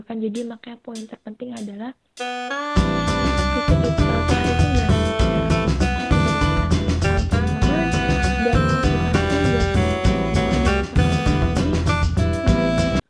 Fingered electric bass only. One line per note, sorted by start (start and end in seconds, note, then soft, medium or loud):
2.77 3.20 A1 medium
3.23 3.51 C2 medium
3.68 3.83 E2 medium
3.98 4.41 E1 medium
4.45 4.86 E1 medium
4.89 5.04 E1 medium
5.19 5.63 A1 medium
5.65 5.94 C2 medium
6.11 6.26 E2 medium
6.41 6.84 E1 medium
6.86 7.28 E1 medium
7.31 7.47 E1 medium
7.62 8.05 A1 medium
8.09 8.37 C2 medium
8.53 8.68 E2 medium
8.83 9.26 E1 medium
9.31 9.72 E1 medium
9.74 9.89 E1 medium
10.05 10.48 A1 medium
10.51 10.79 C2 medium
10.96 11.11 E2 medium
11.26 11.69 E1 medium
11.73 12.14 E1 medium
12.17 12.32 E1 medium
12.48 12.91 A1 medium
12.93 13.00 C2 medium